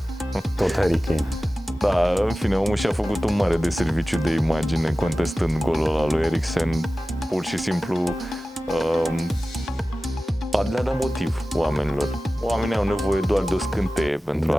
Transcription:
0.09 C4, tambourine
0.20 C2 C4 G4 C5, closed hi-hat, low woodblock
0.33 tambourine
0.44 C4, kick, tambourine, high woodblock
0.58 C4, tambourine, low woodblock
0.69 C2 G4, closed hi-hat
0.83 C4, tambourine, low woodblock
0.94 C4, kick, cross-stick, tambourine
1.07 C4 G4 C5, tambourine
1.19 C2 C4, closed hi-hat, low woodblock
1.32 C4, closed hi-hat, tambourine
1.43 C4, kick, tambourine
1.56 A#3, closed hi-hat, tambourine, high woodblock
1.68 C2 C4, closed hi-hat, low woodblock
1.81 C2, tambourine, cowbell
1.92 A#3, kick, cross-stick, tambourine, low woodblock
2.05 C4, tambourine
2.17 C2, closed hi-hat
2.30 A#3, tambourine, low woodblock
2.41 C4, kick, tambourine
2.55 tambourine, low woodblock
2.66 C2 A#3, closed hi-hat
2.79 C4, tambourine
2.91 kick, cross-stick, tambourine, high woodblock, low woodblock
3.03 A#3 C4 G4 C5, tambourine, cowbell
3.15 C2 C4, closed hi-hat, low woodblock
3.28 closed hi-hat, tambourine, cowbell
3.40 A#3, kick, tambourine
3.52 C4, closed hi-hat, tambourine, low woodblock
3.64 C2, closed hi-hat
3.78 C2 A#3, tambourine, cowbell, low woodblock
3.89 C4, kick, cross-stick, tambourine
4.02 tambourine
4.13 C2 A#3 C4 G4 C5, closed hi-hat, low woodblock
4.27 C4, tambourine, high woodblock
4.38 kick, tambourine, low woodblock
4.51 A#3, tambourine
4.63 C2 C4, closed hi-hat
4.76 tambourine, low woodblock
4.87 A#3, kick, cross-stick
5.00 C4 G4 C5, tambourine, low woodblock
5.12 C2, closed hi-hat
5.25 A#3, closed hi-hat, tambourine
5.37 C4, kick, tambourine, low woodblock
5.49 closed hi-hat, tambourine
5.61 C2 A#3, closed hi-hat, high woodblock, low woodblock
5.74 C2 C4, tambourine, cowbell
5.86 kick, cross-stick, tambourine
5.99 A#3, tambourine, low woodblock
6.10 C2 C4, closed hi-hat
6.24 tambourine, low woodblock
6.35 A#3, kick, tambourine
6.48 C4, tambourine
6.60 C2, closed hi-hat, low woodblock
6.73 A#3, tambourine
6.84 C4, kick, cross-stick, low woodblock
6.97 C4 G4 C5, tambourine, cowbell, high woodblock
7.09 C2 A#3, closed hi-hat
7.22 C4, closed hi-hat, tambourine, cowbell, low woodblock
7.33 tambourine
7.47 A#3, closed hi-hat, tambourine, low woodblock
7.58 C4, closed hi-hat
7.71 tambourine, cowbell
7.82 A#3, cross-stick, tambourine, low woodblock
7.96 C4, tambourine
8.07 C4 G4 C5, closed hi-hat, low woodblock
8.20 A#3, tambourine
8.31 C4, tambourine, swell, high woodblock
8.45 tambourine, low woodblock
8.56 C4, closed hi-hat
8.69 C4 G4 C5, tambourine, low woodblock
8.80 C4, cross-stick, tambourine
8.94 C4, tambourine
9.05 C4 G4 C5, closed hi-hat, low woodblock
9.19 closed hi-hat, tambourine
9.30 C4 G4, kick, crash, tambourine
9.43 closed hi-hat, tambourine, high woodblock
9.55 C2 A#3, closed hi-hat, tambourine, low woodblock
9.68 C2 C4, tambourine, cowbell, high woodblock
9.79 kick, cross-stick, tambourine, low woodblock
9.87 C5
9.92 A#3, high woodblock
10.04 C2 C4, closed hi-hat, tambourine
10.17 tambourine, low woodblock
10.28 A#3, kick, tambourine
10.41 C4, tambourine, low woodblock
10.53 C2, closed hi-hat, tambourine
10.57 C6
10.66 A#3, tambourine
10.77 C4, kick, cross-stick, tambourine, high woodblock, low woodblock
10.91 C4 G4 C5, cowbell
11.02 C2 A#3, closed hi-hat, tambourine, low woodblock
11.15 C4, closed hi-hat, tambourine, cowbell
11.27 kick, tambourine
11.40 A#3, closed hi-hat, tambourine, low woodblock
11.51 C2 C4, closed hi-hat, tambourine
11.64 C2, tambourine, cowbell, high woodblock, low woodblock
11.76 A#3, kick, cross-stick, tambourine
11.89 C4, high woodblock
12.00 C2 C4 G4 C5, closed hi-hat, tambourine, low woodblock
12.14 A#3, tambourine, high woodblock
12.25 C4, kick, tambourine, low woodblock
12.38 tambourine
12.50 C2 A#3, closed hi-hat, tambourine
12.63 C4 G4 C5, tambourine, low woodblock
12.74 kick, cross-stick, tambourine
12.87 A#3 C4 G4 C5, low woodblock
12.99 C2 C4 G4 C5, closed hi-hat, tambourine
13.12 closed hi-hat, tambourine, high woodblock
13.23 A#3, kick, tambourine, low woodblock
13.36 C4, closed hi-hat, tambourine
13.48 C2, closed hi-hat, tambourine, high woodblock, low woodblock
13.61 C2 A#3, tambourine, cowbell, high woodblock
13.73 C4, kick, cross-stick, tambourine
13.86 high woodblock, low woodblock
13.97 C2 A#3, closed hi-hat, tambourine

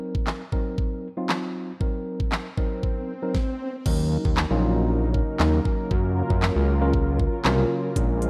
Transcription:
Already playing: F#3 C4 D#4 A#4
0.15 kick
0.27 snare, clap
0.52 F#3 C4 D#4 A#4, kick
0.78 kick
1.17 F#3 C4 D#4 F4
1.29 snare, clap
1.80 F#3 C4 D#4 A#4, kick, swell
2.20 kick
2.32 snare, clap
2.57 F#3 C4 D#4 A#4, kick
2.83 kick
3.22 F#3 C4 D#4 A#4
3.35 kick, snare
3.86 D#2 C#3 F#3 A#3 C#4 D#4 A#4, kick, crash
4.25 D#2, kick
4.37 snare, clap
4.51 A#1 F#3 C#4 D#4 F4
5.14 F#3 C#4 D#4 A#4, kick
5.40 D#2, snare, clap
5.65 F#3 C#4 D#4 A#4, kick
5.91 F#2 F#3 F4, kick
6.30 F#2 F#3 C#4 F4 A#4, kick
6.42 snare, clap
6.56 C#2
6.81 F#3 C#4 F4 A#4
6.94 kick
7.20 kick
7.45 C2 F#3 C#4 F4 A#4, snare, clap
7.96 A#1 F3 G#3 A#3 C#4 F4 A#4, kick, closed hi-hat, noise sweep
8.22 closed hi-hat

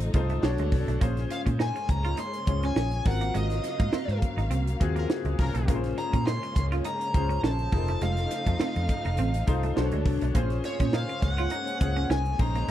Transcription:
Already playing: C#3 F3 A3 D#4 F4 A4 C5
0.00 closed hi-hat
0.14 C2 D#4 F4 A4 C5, muted clean electric guitar stroke, kick, closed hi-hat
0.29 A3, closed hi-hat
0.42 B1 D3 B3 D4 F#4 A4 C#5, snare
0.58 D2 G#3, closed hi-hat
0.72 C2, muted clean electric guitar stroke, kick, open hi-hat
0.88 B1 A3, snare, closed hi-hat
1.00 A#1 C#3 G#3 A#3 C#4 F4 G#4 C5, kick, closed hi-hat
1.17 snare, closed hi-hat
1.31 F5, muted clean electric guitar stroke, snare, closed hi-hat
1.46 A#2 C#4, kick, closed hi-hat
1.59 D#4 G#5, snare
1.76 muted clean electric guitar stroke, closed hi-hat
1.89 C#2 A#5, kick, closed hi-hat
2.05 F4, snare, closed hi-hat
2.17 D#4 C6, closed hi-hat
2.33 closed hi-hat
2.46 C#2 C#4 F4 G#4 C#5, muted clean electric guitar stroke, kick, closed hi-hat
2.63 C#4 G#5, closed hi-hat
2.76 A#1 C#4, snare
2.91 closed hi-hat
3.05 G#1 F#3 A#3 C4 F4 F#4 A#4 F5 F#5, muted clean electric guitar stroke, kick, open hi-hat
3.21 A#3, snare, closed hi-hat
3.34 G#1 G#3 D#5, closed hi-hat
3.50 snare, closed hi-hat
3.64 muted clean electric guitar stroke, snare, closed hi-hat
3.80 G#2 A#3, kick, closed hi-hat
3.93 C4, muted fingered electric bass stroke, snare
4.08 G#2, muted clean electric guitar stroke, closed hi-hat
4.22 kick, closed hi-hat
4.37 G#1 D#4, snare, closed hi-hat
4.50 C2 C4, closed hi-hat
4.67 closed hi-hat
4.80 D#2 C4 F4 F#4 G#4, muted clean electric guitar stroke, kick, closed hi-hat
4.96 F#3 A#3 F4 A#4, closed hi-hat
5.10 snare
5.25 C#2 G#3, closed hi-hat
5.39 C2 F3 C#4 A#4, muted clean electric guitar stroke, kick, open hi-hat
5.54 B1 A#3, snare, closed hi-hat
5.67 A#1 G#3 A#3 C#4 F4 G#4 A#4, kick, closed hi-hat
5.75 C5
5.84 snare, closed hi-hat
5.98 A#5, muted clean electric guitar stroke, snare, closed hi-hat
6.13 A#2 C#4, kick, closed hi-hat
6.26 D#4 C6, snare
6.43 muted clean electric guitar stroke, closed hi-hat
6.56 C#2 C6, kick, closed hi-hat
6.72 F4, snare, closed hi-hat
6.84 D#4 A#5, closed hi-hat
7.01 closed hi-hat
7.14 C#2 C#4 F4 G#4 C5, muted clean electric guitar stroke, kick, closed hi-hat
7.29 C#4, closed hi-hat
7.43 A#1 C#4 A5, snare
7.59 closed hi-hat
7.72 F1 F3 A3 D#4 F4 A4 A#4, muted clean electric guitar stroke, kick, open hi-hat
7.80 C5
7.88 A3, snare, closed hi-hat
8.01 F1 G#3 F5, closed hi-hat
8.17 snare, closed hi-hat
8.31 muted clean electric guitar stroke, snare, closed hi-hat
8.46 F2 A3, kick, closed hi-hat
8.60 C4, muted fingered electric bass stroke, snare
8.76 F2, muted clean electric guitar stroke, closed hi-hat
8.89 kick, closed hi-hat
9.05 F1 D#4, snare, closed hi-hat
9.17 A1 C4, closed hi-hat
9.34 closed hi-hat
9.47 C2 D#4 F4 A4 C5, muted clean electric guitar stroke, kick, closed hi-hat
9.63 A3, closed hi-hat
9.76 B1 D3 B3 D4 F#4 A4 C5, snare
9.84 C#5
9.92 D2 G#3, closed hi-hat
10.05 C2, muted clean electric guitar stroke, kick, open hi-hat
10.21 B1 A3, snare, closed hi-hat
10.34 A#1 C#3 G#3 A#3 C4 C#4 F4 G#4 C5, kick, closed hi-hat
10.41 C#4
10.50 snare, closed hi-hat
10.64 C#5, muted clean electric guitar stroke, snare, closed hi-hat
10.80 A#2 C#4, kick, closed hi-hat
10.93 D#4 F5, snare
11.09 muted clean electric guitar stroke, closed hi-hat
11.22 C#2 F#5, kick, closed hi-hat
11.38 F4, snare, closed hi-hat
11.50 D#4, closed hi-hat
11.67 closed hi-hat
11.80 C#2 C#4 F4 G#4 C#5, muted clean electric guitar stroke, kick, closed hi-hat
11.97 C#4, closed hi-hat
12.10 C2 C#4 G#5, snare
12.26 closed hi-hat
12.38 A#1 C#3 C#4 D#4 G#4 C5 A#5, muted clean electric guitar stroke, kick, crash
12.55 A#3, snare, closed hi-hat

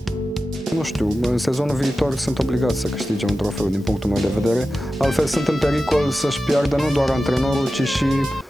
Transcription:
0.06 G1 G3 A3 F#4 A4, kick, closed hi-hat
0.13 B3
0.36 G1, kick, closed hi-hat
0.53 snare, closed hi-hat
0.66 snare, closed hi-hat
0.95 D2, kick, closed hi-hat
1.11 closed hi-hat
1.24 G2, kick, closed hi-hat
1.53 closed hi-hat
1.69 A1, closed hi-hat
1.83 snare, closed hi-hat
1.98 B1, kick
2.12 A1, closed hi-hat
2.27 B1, closed hi-hat
2.40 C2 G3 C4 E4 A4, kick, closed hi-hat
2.57 closed hi-hat
2.70 C2, kick, closed hi-hat
2.86 snare, closed hi-hat
3.00 snare, closed hi-hat
3.29 G1, kick, closed hi-hat
3.44 closed hi-hat
3.57 A1, closed hi-hat
3.73 closed hi-hat
3.87 B1, kick, closed hi-hat
4.02 C2, closed hi-hat
4.16 D2 F#3 D4 E4 B4, snare, closed hi-hat
4.23 C5
4.32 C2, closed hi-hat
4.46 open hi-hat
4.61 D2, closed hi-hat
4.73 G1 G3 A3 F#4 A4, kick, closed hi-hat
4.81 B3
4.92 snare
5.03 G1 G5, kick, closed hi-hat
5.19 snare, closed hi-hat
5.33 E5, snare, closed hi-hat
5.62 D2 E5, kick, closed hi-hat
5.78 closed hi-hat
5.91 G2 D5, kick, closed hi-hat
6.20 closed hi-hat
6.36 B1, closed hi-hat
6.49 snare, closed hi-hat
6.65 C2, kick, closed hi-hat
6.79 B1 D5, open hi-hat
6.95 C2, closed hi-hat
7.06 D2 G3 C4 D4 A4, kick, closed hi-hat
7.24 closed hi-hat
7.37 D2, kick, closed hi-hat
7.53 snare, closed hi-hat
7.66 snare, closed hi-hat
7.92 G1 C5, kick, closed hi-hat
8.11 closed hi-hat
8.24 A1, closed hi-hat

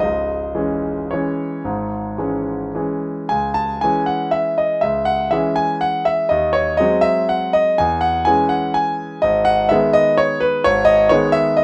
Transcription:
0.00 C#1 C#2 D#5
0.55 E3 G#3 C#4
1.11 E3 G#3 C#4 C#5
1.64 G#1 G#2
2.18 E3 G#3 C#4
2.75 E3 G#3 C#4
3.29 C#2 G#5
3.54 A5
3.81 E3 G#3 C#4 G#5
4.06 F#5
4.31 E5
4.58 D#5
4.81 C#2 E5
5.05 F#5
5.31 E3 G#3 C#4 E5
5.56 G#5
5.81 F#5
6.05 E5
6.29 D#2 D#5
6.53 C#5
6.77 F#3 G#3 C4 D#5
7.01 E5
7.29 F#5
7.53 D#5
7.78 E2 G#5
8.01 F#5
8.25 E3 G#3 C#4 G#5
8.49 F#5
8.74 G#5
9.22 G#1 D#5
9.45 F#5
9.69 D#3 G#3 B3 E5
9.93 D#5
10.18 C#5
10.40 B4
10.64 G#1 C#5
10.85 D#5
11.09 D#3 G#3 B3 C#5
11.32 E5
11.57 D#5

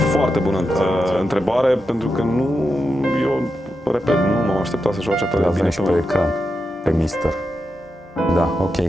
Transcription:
0.00 E2 D3 A#3 G4 C5
0.69 G4 A#4
2.01 D#2
2.05 C#3 G3
2.12 F4
3.04 C5
4.03 D2 C3
4.08 F3 F4 D5
4.14 D4
5.11 F5
5.79 D3 G3 F4
6.10 F4 D5
7.13 C5
8.16 F#2 E3 A3 C4 E4 B4

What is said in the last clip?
Foarte bună uh, întrebare, pentru că nu, eu, repet, nu m-am așteptat să joace atât Îl de avem bine și pe pe Wembley. ecran, pe Mister. Da, ok.